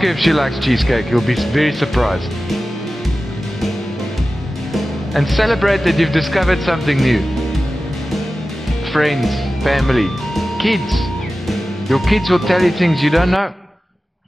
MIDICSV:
0, 0, Header, 1, 7, 480
1, 0, Start_track
1, 0, Tempo, 561798
1, 1649, Time_signature, 4, 2, 24, 8
1, 11414, End_track
2, 0, Start_track
2, 0, Title_t, "Lead electric guitar"
2, 0, Program_c, 0, 29
2, 718, Note_on_c, 0, 73, 100
2, 1635, Note_off_c, 0, 73, 0
2, 1687, Note_on_c, 0, 70, 89
2, 1848, Note_off_c, 0, 70, 0
2, 1848, Note_on_c, 0, 68, 81
2, 1995, Note_off_c, 0, 68, 0
2, 1995, Note_on_c, 0, 65, 84
2, 2138, Note_off_c, 0, 65, 0
2, 2159, Note_on_c, 0, 65, 104
2, 2610, Note_off_c, 0, 65, 0
2, 4546, Note_on_c, 0, 73, 111
2, 5469, Note_off_c, 0, 73, 0
2, 5514, Note_on_c, 0, 70, 87
2, 5658, Note_off_c, 0, 70, 0
2, 5676, Note_on_c, 0, 70, 91
2, 5819, Note_off_c, 0, 70, 0
2, 5837, Note_on_c, 0, 65, 79
2, 5979, Note_off_c, 0, 65, 0
2, 5998, Note_on_c, 0, 63, 104
2, 6450, Note_off_c, 0, 63, 0
2, 7448, Note_on_c, 0, 70, 91
2, 7614, Note_off_c, 0, 70, 0
2, 7614, Note_on_c, 0, 72, 89
2, 7748, Note_off_c, 0, 72, 0
2, 7773, Note_on_c, 0, 77, 90
2, 8063, Note_off_c, 0, 77, 0
2, 8081, Note_on_c, 0, 79, 94
2, 8222, Note_off_c, 0, 79, 0
2, 8244, Note_on_c, 0, 84, 94
2, 8383, Note_off_c, 0, 84, 0
2, 8399, Note_on_c, 0, 86, 96
2, 8696, Note_off_c, 0, 86, 0
2, 8720, Note_on_c, 0, 82, 112
2, 9638, Note_off_c, 0, 82, 0
2, 10178, Note_on_c, 0, 82, 96
2, 10467, Note_off_c, 0, 82, 0
2, 10488, Note_on_c, 0, 86, 88
2, 10626, Note_off_c, 0, 86, 0
2, 10637, Note_on_c, 0, 82, 99
2, 10804, Note_off_c, 0, 82, 0
2, 10804, Note_on_c, 0, 79, 80
2, 10967, Note_off_c, 0, 79, 0
2, 10967, Note_on_c, 0, 82, 100
2, 11262, Note_off_c, 0, 82, 0
2, 11289, Note_on_c, 0, 65, 68
2, 11414, Note_off_c, 0, 65, 0
2, 11414, End_track
3, 0, Start_track
3, 0, Title_t, "Honky-tonk piano"
3, 0, Program_c, 1, 3
3, 195, Note_on_c, 1, 56, 60
3, 195, Note_on_c, 1, 58, 60
3, 199, Note_on_c, 1, 62, 59
3, 200, Note_on_c, 1, 65, 55
3, 201, Note_on_c, 1, 68, 66
3, 939, Note_off_c, 1, 56, 0
3, 939, Note_off_c, 1, 58, 0
3, 941, Note_off_c, 1, 62, 0
3, 942, Note_off_c, 1, 65, 0
3, 942, Note_off_c, 1, 68, 0
3, 3399, Note_on_c, 1, 57, 79
3, 3400, Note_on_c, 1, 60, 63
3, 3406, Note_on_c, 1, 63, 70
3, 3407, Note_on_c, 1, 65, 65
3, 3408, Note_on_c, 1, 69, 81
3, 3547, Note_off_c, 1, 57, 0
3, 3548, Note_off_c, 1, 60, 0
3, 3551, Note_off_c, 1, 63, 0
3, 3551, Note_off_c, 1, 65, 0
3, 3552, Note_off_c, 1, 69, 0
3, 4041, Note_on_c, 1, 65, 66
3, 4043, Note_on_c, 1, 60, 62
3, 4044, Note_on_c, 1, 57, 65
3, 4044, Note_on_c, 1, 63, 60
3, 4047, Note_on_c, 1, 69, 78
3, 4782, Note_off_c, 1, 65, 0
3, 4783, Note_off_c, 1, 60, 0
3, 4784, Note_off_c, 1, 57, 0
3, 4784, Note_off_c, 1, 63, 0
3, 4785, Note_off_c, 1, 69, 0
3, 6285, Note_on_c, 1, 58, 77
3, 6287, Note_on_c, 1, 61, 69
3, 6287, Note_on_c, 1, 63, 74
3, 6292, Note_on_c, 1, 67, 68
3, 6294, Note_on_c, 1, 70, 78
3, 6895, Note_off_c, 1, 58, 0
3, 6896, Note_off_c, 1, 61, 0
3, 6896, Note_off_c, 1, 63, 0
3, 6898, Note_off_c, 1, 67, 0
3, 6900, Note_off_c, 1, 70, 0
3, 8210, Note_on_c, 1, 58, 73
3, 8215, Note_on_c, 1, 62, 68
3, 8215, Note_on_c, 1, 70, 81
3, 8216, Note_on_c, 1, 65, 71
3, 8217, Note_on_c, 1, 68, 70
3, 8818, Note_off_c, 1, 58, 0
3, 8821, Note_off_c, 1, 62, 0
3, 8821, Note_off_c, 1, 65, 0
3, 8821, Note_off_c, 1, 70, 0
3, 8822, Note_off_c, 1, 68, 0
3, 9325, Note_on_c, 1, 62, 67
3, 9327, Note_on_c, 1, 58, 70
3, 9327, Note_on_c, 1, 65, 70
3, 9330, Note_on_c, 1, 68, 63
3, 9331, Note_on_c, 1, 70, 83
3, 9618, Note_off_c, 1, 62, 0
3, 9619, Note_off_c, 1, 58, 0
3, 9619, Note_off_c, 1, 65, 0
3, 9620, Note_off_c, 1, 68, 0
3, 9621, Note_off_c, 1, 70, 0
3, 10609, Note_on_c, 1, 58, 93
3, 10610, Note_on_c, 1, 62, 80
3, 10614, Note_on_c, 1, 65, 79
3, 10614, Note_on_c, 1, 68, 82
3, 10617, Note_on_c, 1, 72, 96
3, 10754, Note_off_c, 1, 58, 0
3, 10755, Note_off_c, 1, 62, 0
3, 10757, Note_off_c, 1, 65, 0
3, 10757, Note_off_c, 1, 68, 0
3, 10758, Note_off_c, 1, 72, 0
3, 11254, Note_on_c, 1, 58, 57
3, 11256, Note_on_c, 1, 62, 51
3, 11257, Note_on_c, 1, 68, 53
3, 11259, Note_on_c, 1, 65, 54
3, 11262, Note_on_c, 1, 70, 62
3, 11414, Note_off_c, 1, 58, 0
3, 11414, Note_off_c, 1, 62, 0
3, 11414, Note_off_c, 1, 65, 0
3, 11414, Note_off_c, 1, 68, 0
3, 11414, Note_off_c, 1, 70, 0
3, 11414, End_track
4, 0, Start_track
4, 0, Title_t, "Overdriven electric guitar"
4, 0, Program_c, 2, 29
4, 52, Note_on_c, 2, 46, 82
4, 55, Note_on_c, 2, 53, 85
4, 193, Note_off_c, 2, 46, 0
4, 195, Note_off_c, 2, 53, 0
4, 209, Note_on_c, 2, 46, 76
4, 209, Note_on_c, 2, 53, 89
4, 498, Note_off_c, 2, 46, 0
4, 498, Note_off_c, 2, 53, 0
4, 530, Note_on_c, 2, 46, 76
4, 541, Note_on_c, 2, 53, 96
4, 673, Note_off_c, 2, 46, 0
4, 678, Note_off_c, 2, 53, 0
4, 692, Note_on_c, 2, 46, 79
4, 698, Note_on_c, 2, 55, 94
4, 980, Note_off_c, 2, 46, 0
4, 983, Note_off_c, 2, 55, 0
4, 1006, Note_on_c, 2, 46, 76
4, 1010, Note_on_c, 2, 55, 88
4, 1151, Note_off_c, 2, 46, 0
4, 1153, Note_off_c, 2, 55, 0
4, 1165, Note_on_c, 2, 46, 89
4, 1168, Note_on_c, 2, 53, 97
4, 1457, Note_off_c, 2, 46, 0
4, 1458, Note_off_c, 2, 53, 0
4, 1484, Note_on_c, 2, 46, 79
4, 1493, Note_on_c, 2, 53, 88
4, 1630, Note_off_c, 2, 46, 0
4, 1634, Note_off_c, 2, 53, 0
4, 1639, Note_on_c, 2, 46, 93
4, 1645, Note_on_c, 2, 53, 99
4, 1933, Note_off_c, 2, 46, 0
4, 1936, Note_off_c, 2, 53, 0
4, 1968, Note_on_c, 2, 46, 78
4, 1972, Note_on_c, 2, 53, 80
4, 2112, Note_off_c, 2, 46, 0
4, 2114, Note_off_c, 2, 53, 0
4, 2123, Note_on_c, 2, 46, 77
4, 2125, Note_on_c, 2, 53, 91
4, 2416, Note_off_c, 2, 46, 0
4, 2416, Note_off_c, 2, 53, 0
4, 2442, Note_on_c, 2, 46, 83
4, 2450, Note_on_c, 2, 53, 81
4, 2589, Note_off_c, 2, 46, 0
4, 2593, Note_off_c, 2, 53, 0
4, 2607, Note_on_c, 2, 46, 85
4, 2612, Note_on_c, 2, 55, 83
4, 2897, Note_off_c, 2, 46, 0
4, 2900, Note_off_c, 2, 55, 0
4, 2928, Note_on_c, 2, 55, 89
4, 2930, Note_on_c, 2, 46, 72
4, 3072, Note_off_c, 2, 55, 0
4, 3073, Note_off_c, 2, 46, 0
4, 3087, Note_on_c, 2, 53, 96
4, 3088, Note_on_c, 2, 46, 94
4, 3378, Note_off_c, 2, 46, 0
4, 3378, Note_off_c, 2, 53, 0
4, 3409, Note_on_c, 2, 46, 78
4, 3412, Note_on_c, 2, 53, 83
4, 3552, Note_off_c, 2, 46, 0
4, 3554, Note_off_c, 2, 53, 0
4, 3565, Note_on_c, 2, 41, 88
4, 3568, Note_on_c, 2, 48, 93
4, 3856, Note_off_c, 2, 41, 0
4, 3858, Note_off_c, 2, 48, 0
4, 3891, Note_on_c, 2, 41, 80
4, 3894, Note_on_c, 2, 48, 82
4, 4034, Note_off_c, 2, 41, 0
4, 4035, Note_off_c, 2, 48, 0
4, 4052, Note_on_c, 2, 41, 83
4, 4055, Note_on_c, 2, 48, 90
4, 4340, Note_off_c, 2, 41, 0
4, 4342, Note_off_c, 2, 48, 0
4, 4370, Note_on_c, 2, 41, 78
4, 4372, Note_on_c, 2, 48, 85
4, 4513, Note_off_c, 2, 41, 0
4, 4514, Note_off_c, 2, 48, 0
4, 4525, Note_on_c, 2, 41, 76
4, 4531, Note_on_c, 2, 50, 93
4, 4817, Note_off_c, 2, 41, 0
4, 4819, Note_off_c, 2, 50, 0
4, 4848, Note_on_c, 2, 41, 73
4, 4852, Note_on_c, 2, 50, 88
4, 4992, Note_off_c, 2, 41, 0
4, 4994, Note_off_c, 2, 50, 0
4, 5003, Note_on_c, 2, 41, 82
4, 5004, Note_on_c, 2, 48, 106
4, 5295, Note_off_c, 2, 41, 0
4, 5296, Note_off_c, 2, 48, 0
4, 5329, Note_on_c, 2, 41, 74
4, 5333, Note_on_c, 2, 48, 93
4, 5473, Note_off_c, 2, 41, 0
4, 5474, Note_off_c, 2, 48, 0
4, 5487, Note_on_c, 2, 51, 95
4, 5492, Note_on_c, 2, 58, 98
4, 5778, Note_off_c, 2, 51, 0
4, 5780, Note_off_c, 2, 58, 0
4, 5817, Note_on_c, 2, 51, 75
4, 5822, Note_on_c, 2, 58, 85
4, 5957, Note_off_c, 2, 51, 0
4, 5959, Note_off_c, 2, 58, 0
4, 5971, Note_on_c, 2, 51, 78
4, 5971, Note_on_c, 2, 58, 87
4, 6260, Note_off_c, 2, 51, 0
4, 6260, Note_off_c, 2, 58, 0
4, 6288, Note_on_c, 2, 51, 81
4, 6295, Note_on_c, 2, 58, 89
4, 6432, Note_off_c, 2, 51, 0
4, 6436, Note_off_c, 2, 58, 0
4, 6447, Note_on_c, 2, 51, 83
4, 6450, Note_on_c, 2, 60, 96
4, 6738, Note_off_c, 2, 51, 0
4, 6740, Note_off_c, 2, 60, 0
4, 6776, Note_on_c, 2, 51, 81
4, 6778, Note_on_c, 2, 60, 83
4, 6916, Note_off_c, 2, 51, 0
4, 6917, Note_off_c, 2, 60, 0
4, 6933, Note_on_c, 2, 51, 90
4, 6938, Note_on_c, 2, 58, 102
4, 7221, Note_off_c, 2, 51, 0
4, 7223, Note_off_c, 2, 58, 0
4, 7258, Note_on_c, 2, 51, 80
4, 7262, Note_on_c, 2, 58, 89
4, 7398, Note_off_c, 2, 51, 0
4, 7400, Note_off_c, 2, 58, 0
4, 7409, Note_on_c, 2, 46, 99
4, 7412, Note_on_c, 2, 53, 101
4, 7699, Note_off_c, 2, 46, 0
4, 7701, Note_off_c, 2, 53, 0
4, 7738, Note_on_c, 2, 46, 81
4, 7741, Note_on_c, 2, 53, 91
4, 7878, Note_off_c, 2, 46, 0
4, 7879, Note_off_c, 2, 53, 0
4, 7899, Note_on_c, 2, 46, 84
4, 7904, Note_on_c, 2, 53, 84
4, 8184, Note_off_c, 2, 46, 0
4, 8187, Note_off_c, 2, 53, 0
4, 8211, Note_on_c, 2, 46, 78
4, 8220, Note_on_c, 2, 53, 85
4, 8354, Note_off_c, 2, 46, 0
4, 8359, Note_off_c, 2, 53, 0
4, 8374, Note_on_c, 2, 46, 79
4, 8376, Note_on_c, 2, 55, 90
4, 8662, Note_off_c, 2, 46, 0
4, 8663, Note_off_c, 2, 55, 0
4, 8700, Note_on_c, 2, 46, 81
4, 8702, Note_on_c, 2, 55, 90
4, 8839, Note_off_c, 2, 46, 0
4, 8840, Note_off_c, 2, 55, 0
4, 8860, Note_on_c, 2, 46, 95
4, 8860, Note_on_c, 2, 53, 97
4, 9145, Note_off_c, 2, 46, 0
4, 9145, Note_off_c, 2, 53, 0
4, 9175, Note_on_c, 2, 46, 86
4, 9175, Note_on_c, 2, 53, 97
4, 9316, Note_off_c, 2, 46, 0
4, 9316, Note_off_c, 2, 53, 0
4, 9333, Note_on_c, 2, 46, 90
4, 9334, Note_on_c, 2, 53, 91
4, 9622, Note_off_c, 2, 46, 0
4, 9622, Note_off_c, 2, 53, 0
4, 9652, Note_on_c, 2, 46, 73
4, 9654, Note_on_c, 2, 53, 83
4, 9795, Note_off_c, 2, 46, 0
4, 9796, Note_off_c, 2, 53, 0
4, 9808, Note_on_c, 2, 46, 91
4, 9815, Note_on_c, 2, 53, 92
4, 10100, Note_off_c, 2, 46, 0
4, 10103, Note_off_c, 2, 53, 0
4, 10129, Note_on_c, 2, 46, 77
4, 10133, Note_on_c, 2, 53, 79
4, 10272, Note_off_c, 2, 46, 0
4, 10276, Note_off_c, 2, 53, 0
4, 10283, Note_on_c, 2, 46, 79
4, 10286, Note_on_c, 2, 55, 93
4, 10577, Note_off_c, 2, 46, 0
4, 10579, Note_off_c, 2, 55, 0
4, 10606, Note_on_c, 2, 46, 82
4, 10613, Note_on_c, 2, 55, 86
4, 10753, Note_off_c, 2, 46, 0
4, 10756, Note_off_c, 2, 55, 0
4, 10765, Note_on_c, 2, 53, 103
4, 10766, Note_on_c, 2, 46, 89
4, 11059, Note_off_c, 2, 46, 0
4, 11059, Note_off_c, 2, 53, 0
4, 11082, Note_on_c, 2, 46, 85
4, 11088, Note_on_c, 2, 53, 88
4, 11232, Note_off_c, 2, 46, 0
4, 11234, Note_off_c, 2, 53, 0
4, 11245, Note_on_c, 2, 46, 74
4, 11254, Note_on_c, 2, 53, 81
4, 11414, Note_off_c, 2, 46, 0
4, 11414, Note_off_c, 2, 53, 0
4, 11414, End_track
5, 0, Start_track
5, 0, Title_t, "Upright bass"
5, 0, Program_c, 3, 32
5, 0, Note_on_c, 3, 34, 87
5, 192, Note_off_c, 3, 34, 0
5, 207, Note_on_c, 3, 36, 92
5, 673, Note_off_c, 3, 36, 0
5, 685, Note_on_c, 3, 38, 80
5, 1153, Note_off_c, 3, 38, 0
5, 1172, Note_on_c, 3, 39, 91
5, 1636, Note_off_c, 3, 39, 0
5, 1649, Note_on_c, 3, 41, 94
5, 2114, Note_off_c, 3, 41, 0
5, 2126, Note_on_c, 3, 46, 91
5, 2593, Note_off_c, 3, 46, 0
5, 2606, Note_on_c, 3, 44, 86
5, 3073, Note_off_c, 3, 44, 0
5, 3084, Note_on_c, 3, 43, 85
5, 3552, Note_off_c, 3, 43, 0
5, 3566, Note_on_c, 3, 41, 90
5, 4033, Note_off_c, 3, 41, 0
5, 4041, Note_on_c, 3, 39, 93
5, 4510, Note_off_c, 3, 39, 0
5, 4524, Note_on_c, 3, 36, 80
5, 4992, Note_off_c, 3, 36, 0
5, 5015, Note_on_c, 3, 38, 89
5, 5478, Note_off_c, 3, 38, 0
5, 5488, Note_on_c, 3, 39, 89
5, 5954, Note_off_c, 3, 39, 0
5, 5970, Note_on_c, 3, 36, 90
5, 6435, Note_off_c, 3, 36, 0
5, 6450, Note_on_c, 3, 37, 84
5, 6915, Note_off_c, 3, 37, 0
5, 6925, Note_on_c, 3, 39, 94
5, 7393, Note_off_c, 3, 39, 0
5, 7415, Note_on_c, 3, 34, 86
5, 7878, Note_off_c, 3, 34, 0
5, 7893, Note_on_c, 3, 36, 101
5, 8357, Note_off_c, 3, 36, 0
5, 8365, Note_on_c, 3, 38, 92
5, 8834, Note_off_c, 3, 38, 0
5, 8852, Note_on_c, 3, 40, 99
5, 9317, Note_off_c, 3, 40, 0
5, 9327, Note_on_c, 3, 41, 97
5, 9795, Note_off_c, 3, 41, 0
5, 9803, Note_on_c, 3, 43, 99
5, 10273, Note_off_c, 3, 43, 0
5, 10289, Note_on_c, 3, 44, 86
5, 10757, Note_off_c, 3, 44, 0
5, 10768, Note_on_c, 3, 41, 96
5, 11070, Note_off_c, 3, 41, 0
5, 11246, Note_on_c, 3, 34, 86
5, 11414, Note_off_c, 3, 34, 0
5, 11414, End_track
6, 0, Start_track
6, 0, Title_t, "Muted upright bass strokes"
6, 11093, Note_on_c, 9, 29, 44
6, 11179, Note_off_c, 9, 29, 0
6, 11414, End_track
7, 0, Start_track
7, 0, Title_t, "Drums"
7, 41, Note_on_c, 9, 51, 58
7, 47, Note_on_c, 9, 38, 35
7, 126, Note_off_c, 9, 51, 0
7, 132, Note_off_c, 9, 38, 0
7, 207, Note_on_c, 9, 51, 87
7, 213, Note_on_c, 9, 38, 118
7, 292, Note_off_c, 9, 51, 0
7, 298, Note_off_c, 9, 38, 0
7, 527, Note_on_c, 9, 51, 61
7, 533, Note_on_c, 9, 38, 34
7, 613, Note_off_c, 9, 51, 0
7, 619, Note_off_c, 9, 38, 0
7, 686, Note_on_c, 9, 51, 85
7, 687, Note_on_c, 9, 36, 116
7, 772, Note_off_c, 9, 36, 0
7, 772, Note_off_c, 9, 51, 0
7, 1005, Note_on_c, 9, 51, 60
7, 1011, Note_on_c, 9, 38, 34
7, 1090, Note_off_c, 9, 51, 0
7, 1096, Note_off_c, 9, 38, 0
7, 1166, Note_on_c, 9, 51, 91
7, 1172, Note_on_c, 9, 38, 112
7, 1252, Note_off_c, 9, 51, 0
7, 1258, Note_off_c, 9, 38, 0
7, 1491, Note_on_c, 9, 51, 64
7, 1497, Note_on_c, 9, 38, 33
7, 1577, Note_off_c, 9, 51, 0
7, 1583, Note_off_c, 9, 38, 0
7, 1650, Note_on_c, 9, 36, 112
7, 1650, Note_on_c, 9, 51, 87
7, 1735, Note_off_c, 9, 51, 0
7, 1736, Note_off_c, 9, 36, 0
7, 1973, Note_on_c, 9, 51, 63
7, 1979, Note_on_c, 9, 38, 33
7, 2059, Note_off_c, 9, 51, 0
7, 2065, Note_off_c, 9, 38, 0
7, 2131, Note_on_c, 9, 51, 97
7, 2137, Note_on_c, 9, 38, 114
7, 2217, Note_off_c, 9, 51, 0
7, 2223, Note_off_c, 9, 38, 0
7, 2452, Note_on_c, 9, 51, 66
7, 2458, Note_on_c, 9, 38, 36
7, 2537, Note_off_c, 9, 51, 0
7, 2543, Note_off_c, 9, 38, 0
7, 2603, Note_on_c, 9, 51, 91
7, 2607, Note_on_c, 9, 36, 117
7, 2689, Note_off_c, 9, 51, 0
7, 2692, Note_off_c, 9, 36, 0
7, 2930, Note_on_c, 9, 51, 60
7, 2936, Note_on_c, 9, 38, 35
7, 3016, Note_off_c, 9, 51, 0
7, 3022, Note_off_c, 9, 38, 0
7, 3087, Note_on_c, 9, 51, 83
7, 3093, Note_on_c, 9, 38, 107
7, 3172, Note_off_c, 9, 51, 0
7, 3178, Note_off_c, 9, 38, 0
7, 3412, Note_on_c, 9, 51, 58
7, 3418, Note_on_c, 9, 38, 33
7, 3498, Note_off_c, 9, 51, 0
7, 3504, Note_off_c, 9, 38, 0
7, 3567, Note_on_c, 9, 51, 77
7, 3569, Note_on_c, 9, 36, 121
7, 3652, Note_off_c, 9, 51, 0
7, 3654, Note_off_c, 9, 36, 0
7, 3891, Note_on_c, 9, 51, 59
7, 3897, Note_on_c, 9, 38, 35
7, 3977, Note_off_c, 9, 51, 0
7, 3983, Note_off_c, 9, 38, 0
7, 4045, Note_on_c, 9, 51, 82
7, 4051, Note_on_c, 9, 38, 116
7, 4131, Note_off_c, 9, 51, 0
7, 4137, Note_off_c, 9, 38, 0
7, 4369, Note_on_c, 9, 51, 61
7, 4375, Note_on_c, 9, 38, 35
7, 4454, Note_off_c, 9, 51, 0
7, 4460, Note_off_c, 9, 38, 0
7, 4522, Note_on_c, 9, 51, 88
7, 4525, Note_on_c, 9, 36, 118
7, 4528, Note_on_c, 9, 38, 33
7, 4608, Note_off_c, 9, 51, 0
7, 4611, Note_off_c, 9, 36, 0
7, 4614, Note_off_c, 9, 38, 0
7, 4851, Note_on_c, 9, 51, 58
7, 4857, Note_on_c, 9, 38, 35
7, 4936, Note_off_c, 9, 51, 0
7, 4942, Note_off_c, 9, 38, 0
7, 5013, Note_on_c, 9, 51, 89
7, 5019, Note_on_c, 9, 38, 116
7, 5098, Note_off_c, 9, 51, 0
7, 5104, Note_off_c, 9, 38, 0
7, 5331, Note_on_c, 9, 51, 66
7, 5337, Note_on_c, 9, 38, 34
7, 5417, Note_off_c, 9, 51, 0
7, 5423, Note_off_c, 9, 38, 0
7, 5489, Note_on_c, 9, 36, 118
7, 5489, Note_on_c, 9, 51, 90
7, 5575, Note_off_c, 9, 36, 0
7, 5575, Note_off_c, 9, 51, 0
7, 5816, Note_on_c, 9, 51, 64
7, 5822, Note_on_c, 9, 38, 34
7, 5902, Note_off_c, 9, 51, 0
7, 5907, Note_off_c, 9, 38, 0
7, 5970, Note_on_c, 9, 51, 96
7, 5976, Note_on_c, 9, 38, 112
7, 6055, Note_off_c, 9, 51, 0
7, 6061, Note_off_c, 9, 38, 0
7, 6298, Note_on_c, 9, 51, 65
7, 6304, Note_on_c, 9, 38, 37
7, 6383, Note_off_c, 9, 51, 0
7, 6389, Note_off_c, 9, 38, 0
7, 6449, Note_on_c, 9, 36, 117
7, 6449, Note_on_c, 9, 51, 94
7, 6534, Note_off_c, 9, 51, 0
7, 6535, Note_off_c, 9, 36, 0
7, 6775, Note_on_c, 9, 51, 62
7, 6781, Note_on_c, 9, 38, 34
7, 6860, Note_off_c, 9, 51, 0
7, 6866, Note_off_c, 9, 38, 0
7, 6931, Note_on_c, 9, 51, 92
7, 6937, Note_on_c, 9, 38, 115
7, 7016, Note_off_c, 9, 51, 0
7, 7022, Note_off_c, 9, 38, 0
7, 7255, Note_on_c, 9, 51, 64
7, 7261, Note_on_c, 9, 38, 35
7, 7341, Note_off_c, 9, 51, 0
7, 7347, Note_off_c, 9, 38, 0
7, 7409, Note_on_c, 9, 51, 84
7, 7412, Note_on_c, 9, 36, 112
7, 7415, Note_on_c, 9, 38, 35
7, 7495, Note_off_c, 9, 51, 0
7, 7498, Note_off_c, 9, 36, 0
7, 7501, Note_off_c, 9, 38, 0
7, 7733, Note_on_c, 9, 51, 60
7, 7739, Note_on_c, 9, 38, 35
7, 7818, Note_off_c, 9, 51, 0
7, 7824, Note_off_c, 9, 38, 0
7, 7884, Note_on_c, 9, 51, 90
7, 7890, Note_on_c, 9, 38, 120
7, 7970, Note_off_c, 9, 51, 0
7, 7976, Note_off_c, 9, 38, 0
7, 8207, Note_on_c, 9, 51, 63
7, 8213, Note_on_c, 9, 38, 35
7, 8292, Note_off_c, 9, 51, 0
7, 8298, Note_off_c, 9, 38, 0
7, 8363, Note_on_c, 9, 51, 82
7, 8367, Note_on_c, 9, 36, 116
7, 8448, Note_off_c, 9, 51, 0
7, 8453, Note_off_c, 9, 36, 0
7, 8693, Note_on_c, 9, 51, 58
7, 8699, Note_on_c, 9, 38, 33
7, 8778, Note_off_c, 9, 51, 0
7, 8784, Note_off_c, 9, 38, 0
7, 8847, Note_on_c, 9, 51, 86
7, 8853, Note_on_c, 9, 38, 117
7, 8932, Note_off_c, 9, 51, 0
7, 8938, Note_off_c, 9, 38, 0
7, 9166, Note_on_c, 9, 51, 57
7, 9172, Note_on_c, 9, 38, 35
7, 9252, Note_off_c, 9, 51, 0
7, 9258, Note_off_c, 9, 38, 0
7, 9326, Note_on_c, 9, 51, 85
7, 9327, Note_on_c, 9, 36, 115
7, 9411, Note_off_c, 9, 51, 0
7, 9413, Note_off_c, 9, 36, 0
7, 9650, Note_on_c, 9, 51, 62
7, 9656, Note_on_c, 9, 38, 36
7, 9736, Note_off_c, 9, 51, 0
7, 9742, Note_off_c, 9, 38, 0
7, 9803, Note_on_c, 9, 51, 93
7, 9809, Note_on_c, 9, 38, 127
7, 9888, Note_off_c, 9, 51, 0
7, 9894, Note_off_c, 9, 38, 0
7, 10133, Note_on_c, 9, 51, 73
7, 10139, Note_on_c, 9, 38, 35
7, 10219, Note_off_c, 9, 51, 0
7, 10225, Note_off_c, 9, 38, 0
7, 10286, Note_on_c, 9, 51, 97
7, 10287, Note_on_c, 9, 36, 125
7, 10371, Note_off_c, 9, 51, 0
7, 10372, Note_off_c, 9, 36, 0
7, 10611, Note_on_c, 9, 51, 66
7, 10617, Note_on_c, 9, 38, 33
7, 10696, Note_off_c, 9, 51, 0
7, 10702, Note_off_c, 9, 38, 0
7, 10761, Note_on_c, 9, 51, 95
7, 10767, Note_on_c, 9, 38, 114
7, 10846, Note_off_c, 9, 51, 0
7, 10852, Note_off_c, 9, 38, 0
7, 11089, Note_on_c, 9, 51, 60
7, 11095, Note_on_c, 9, 38, 33
7, 11175, Note_off_c, 9, 51, 0
7, 11181, Note_off_c, 9, 38, 0
7, 11237, Note_on_c, 9, 51, 80
7, 11243, Note_on_c, 9, 38, 29
7, 11248, Note_on_c, 9, 36, 105
7, 11322, Note_off_c, 9, 51, 0
7, 11328, Note_off_c, 9, 38, 0
7, 11334, Note_off_c, 9, 36, 0
7, 11414, End_track
0, 0, End_of_file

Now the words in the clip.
her if she likes cheesecake. You'll be very surprised. And celebrate that you've discovered something new. Friends, family, kids. Your kids will tell you things you don't know.